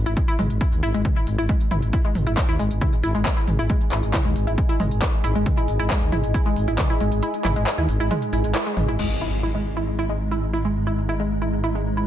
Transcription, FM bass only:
0.06 0.15 G#1 medium
0.39 0.48 G#1 medium
0.50 0.59 G#1 medium
0.72 0.81 D#2 medium
0.83 0.93 G#1 medium
0.94 1.03 G#1 medium
1.27 1.37 G#1 medium
1.38 1.47 G#1 medium
1.71 1.81 G#1 medium
1.82 1.92 G#1 medium
2.15 2.25 G#1 medium
2.27 2.36 G#1 medium
2.49 2.58 D#2 medium
2.59 2.69 G#1 loud
2.71 2.80 G#1 medium
3.03 3.13 G#1 medium
3.15 3.24 G#1 medium
3.48 3.57 G#1 medium
3.59 3.68 G#1 medium
3.92 4.01 G#1 medium
4.03 4.12 G#1 medium
4.25 4.34 D#2 medium
4.36 4.45 G#1 medium
4.47 4.56 G#1 medium
4.80 4.90 G#1 medium
4.91 5.00 G#1 medium
5.24 5.34 G#1 medium
5.35 5.45 G#1 medium
5.68 5.78 G#1 medium
5.79 5.89 G#1 medium
6.02 6.11 D#2 medium
6.12 6.22 G#1 medium
6.24 6.33 G#1 medium
6.56 6.66 G#1 medium
6.68 6.77 G#1 medium
7.00 7.10 G#1 medium
7.12 7.21 G#1 medium
7.45 7.54 G#1 loud
7.56 7.65 G#1 medium
7.78 7.87 D#2 medium
7.89 7.98 G#1 medium
8.00 8.09 G#1 medium
8.33 8.42 G#1 medium
8.44 8.53 G#1 medium
8.77 8.87 G#1 medium
8.88 8.97 G#1 medium
8.99 12.07 G#1 medium

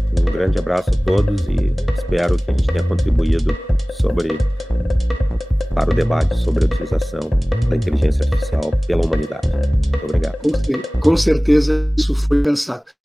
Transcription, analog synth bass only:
0.00 0.31 G#1 medium
0.47 0.54 G#1 loud
0.87 1.09 D#1 loud
1.08 1.39 G#2 medium
1.38 1.44 D#2 medium
1.48 1.92 F1 loud
2.08 2.15 F1 loud
2.49 2.70 C2 loud
2.69 3.00 F2 medium
2.99 3.05 C2 medium
3.09 3.53 F1 loud
3.69 3.76 F1 loud
4.10 4.16 A#1 medium
4.70 5.15 A#1 medium
5.30 5.37 A#1 loud
5.71 5.92 F1 medium
5.91 6.22 A#2 medium
6.21 6.27 F2 medium
6.31 6.76 A#1 loud
6.91 6.98 A#1 loud
7.32 7.53 F1 loud
7.52 7.84 A#2 medium
7.82 7.89 F2 medium
7.92 8.37 C#2 medium
8.52 8.59 C#2 loud
8.93 9.06 G#1 loud
9.13 9.19 G#1 medium
9.43 9.50 G#1 medium
9.53 9.98 C#2 loud
10.14 10.20 C#2 loud
10.54 10.67 G#1 loud
10.94 11.01 B1 loud
11.04 11.11 F2 loud
11.14 12.45 G#1 medium

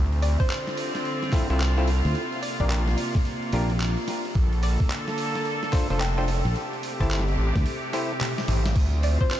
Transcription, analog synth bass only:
0.00 0.37 D2 loud
1.50 2.02 C2 loud
2.60 2.96 A#1 loud
4.35 4.77 A#1 medium
5.90 6.43 F1 loud
7.00 7.36 G1 loud
7.38 7.53 A1 loud
8.48 8.74 A1 loud
8.76 9.18 D2 loud

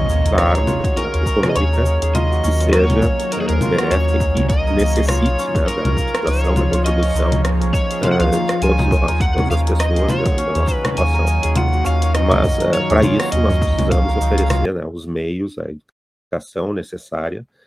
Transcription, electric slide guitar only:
0.00 0.38 D#5 loud
0.39 0.99 C#5 loud
0.97 1.46 A#4 loud
1.49 1.56 D#5 medium
1.56 2.16 C#5 medium
2.15 2.73 D#5 loud
2.73 3.34 C#5 loud
3.32 3.40 A#4 loud
3.41 3.48 G#4 medium
3.48 3.92 A#4 loud
3.92 4.46 C#5 loud
4.49 5.08 D#5 loud
5.08 5.69 C#5 medium
5.67 6.28 A#4 medium
6.26 6.85 C#5 medium
6.85 7.40 D#5 loud
7.74 8.04 C#5 medium
8.04 8.11 F5 loud
8.11 8.19 F#5 medium
8.20 8.64 F5 loud
8.62 9.23 G#5 loud
9.21 9.50 F#5 loud
9.51 9.59 F5 loud
9.80 10.10 D#5 loud
10.10 10.75 C#5 medium
10.75 11.00 B4 medium
10.98 11.57 G#5 loud
11.57 11.86 F#5 loud
11.87 12.15 F5 loud
12.15 12.73 D#5 medium
12.74 13.28 C#5 medium
13.32 13.91 D#5 medium
13.92 14.50 F5 loud
14.51 14.65 F5 medium

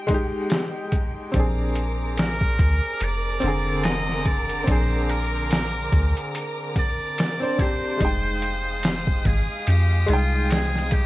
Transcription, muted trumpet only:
2.19 3.05 A#4 loud
3.03 3.85 D5 loud
3.84 4.28 D#5 loud
4.26 4.68 D5 loud
4.70 5.11 C5 loud
5.10 6.34 A#4 loud
6.79 7.62 D5 loud
7.61 9.28 C5 loud
9.27 9.70 G#4 medium
9.68 10.11 G4 medium
10.10 10.54 F4 medium
10.52 10.95 G#4 loud
10.93 11.06 G4 medium

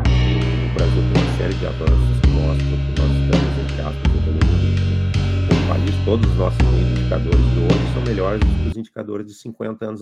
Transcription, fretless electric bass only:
0.05 0.74 B1 loud
0.78 1.83 B1 medium
1.87 2.21 B1 medium
2.23 2.92 C#2 loud
2.97 4.01 C#2 medium
4.05 4.39 E1 medium
4.41 5.10 F#1 loud
5.14 5.48 F#1 medium
5.51 6.23 F#1 medium
6.23 6.58 A#1 medium
6.60 7.28 B1 loud
7.32 8.37 B1 medium
8.41 8.72 E1 medium

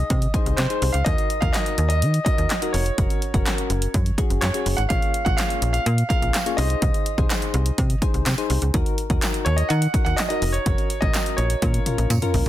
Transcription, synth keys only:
0.34 0.56 D#4 medium
0.34 0.56 G#4 medium
0.34 0.56 C5 loud
0.70 0.92 D#4 medium
0.70 0.92 G#4 medium
0.70 0.92 C5 medium
1.06 1.28 D#4 medium
1.06 1.28 F#4 medium
1.06 1.28 A#4 medium
1.42 1.93 D#4 medium
1.42 1.93 F#4 medium
1.42 1.93 A#4 medium
2.26 2.48 D#4 medium
2.26 2.48 F#4 medium
2.26 2.48 A#4 medium
2.62 2.84 D#4 medium
2.62 2.84 F#4 medium
2.62 2.84 A#4 medium
2.98 3.20 C#4 medium
2.98 3.20 F#4 medium
2.98 3.20 A#4 medium
3.34 3.85 C#4 medium
3.34 3.85 F#4 medium
3.34 3.85 A#4 loud
4.18 4.40 C#4 medium
4.18 4.40 F#4 medium
4.18 4.40 G#4 loud
4.54 4.76 C#4 medium
4.54 4.76 F#4 medium
4.54 4.76 G#4 medium
4.90 5.12 A#3 medium
4.90 5.12 C#4 medium
4.90 5.12 F4 medium
4.90 5.12 G#4 medium
4.90 5.12 C#5 medium
5.26 5.77 A#3 medium
5.26 5.77 C#4 medium
5.26 5.77 F4 medium
5.26 5.77 G#4 medium
5.26 5.77 C#5 medium
6.10 6.32 A#3 medium
6.10 6.32 C#4 medium
6.10 6.32 F4 medium
6.10 6.32 G#4 medium
6.10 6.32 A#4 medium
6.46 6.58 A#3 medium
6.46 6.58 C#4 medium
6.46 6.58 F4 medium
6.46 6.57 G#4 medium
6.46 6.58 C#5 medium
6.58 7.06 D#4 medium
6.58 7.06 G#4 medium
6.58 7.06 C5 medium
7.18 7.69 D#4 medium
7.18 7.69 G#4 medium
7.18 7.69 C5 loud
8.02 8.24 D#4 medium
8.02 8.24 G#4 medium
8.02 8.24 C5 loud
8.38 8.60 D#4 loud
8.38 8.60 G#4 medium
8.38 8.60 C5 loud
8.74 8.96 D#4 loud
8.74 8.96 F#4 medium
8.74 8.96 A#4 loud
9.10 9.61 D#4 medium
9.10 9.61 F#4 medium
9.10 9.61 A#4 medium
9.94 10.16 D#4 medium
9.94 10.16 F#4 medium
9.94 10.16 A#4 medium
10.30 10.52 D#4 medium
10.30 10.52 F#4 medium
10.30 10.52 A#4 medium
10.66 10.88 C#4 medium
10.66 10.88 F#4 medium
10.66 10.88 A#4 medium
11.02 11.53 C#4 medium
11.02 11.53 F#4 medium
11.02 11.53 A#4 medium
11.62 11.81 C#4 medium
11.62 11.81 F4 medium
11.62 11.81 A#4 medium
11.86 12.08 C#4 medium
11.86 12.08 F4 medium
11.86 12.08 A#4 medium
12.22 12.44 C#4 medium
12.22 12.44 F4 medium
12.22 12.44 A#4 loud

